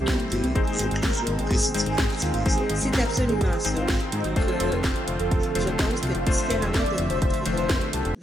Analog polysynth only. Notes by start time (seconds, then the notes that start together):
Already playing: G4
0.31 E4
0.55 G#4
1.03 A#4
1.39 G#4
1.86 G#4
2.22 F4
2.46 G#4
2.93 A#4
3.29 G#4
3.77 F4
4.12 D#4
4.36 A4
4.84 C5
5.20 A4
5.67 A4
6.03 F4
6.27 C5
6.74 D5
7.10 C5
7.58 C5
7.93 A4